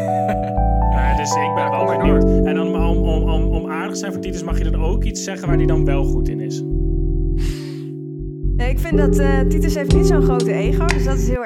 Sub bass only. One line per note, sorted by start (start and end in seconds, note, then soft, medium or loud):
0.32 0.42 A1 soft
0.57 1.16 A1 medium
2.04 2.43 F#1 loud
2.78 3.57 G1 medium
4.26 4.35 F#1 soft
4.50 5.09 F#1 medium
5.48 6.27 D1 loud
6.71 7.50 E1 medium
8.19 8.29 F#1 soft
8.43 8.83 F#1 medium
8.92 9.72 F1 loud
9.90 10.30 E1 loud
10.65 11.36 F#1 medium